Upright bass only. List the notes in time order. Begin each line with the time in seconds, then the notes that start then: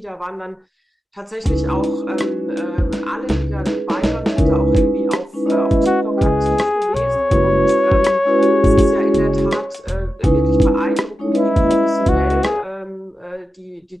1.46 C#2
2.78 D#2
3.29 C#2
4.02 B1
4.39 C#2
5.71 D#2
6.21 C#2
6.94 B1
7.32 F#1
8.64 G#1
9.14 F#1
9.87 E1
10.24 C#2
11.57 D#2
12.07 C#2